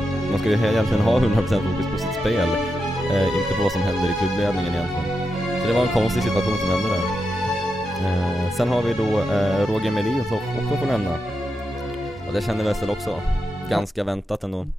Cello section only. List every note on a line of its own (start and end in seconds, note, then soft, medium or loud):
0.00 0.46 F#2 medium
0.56 1.27 F#2 medium
1.37 2.08 F#2 medium
2.19 3.71 F2 medium
3.76 8.65 F#2 medium
8.67 10.37 F#2 medium
10.41 11.28 B2 medium
11.29 12.22 C#3 medium
12.21 13.82 F#2 medium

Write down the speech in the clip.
Man ska ju egentligen ha 100% fokus på sitt spel eh, Inte på vad som händer i klubbledningen egentligen. Så det var en konstig situation som hände där. Eh, Sen har vi då eh, Roger Melin som också får lämna. Och det kände väl också. Ganska väntat ändå.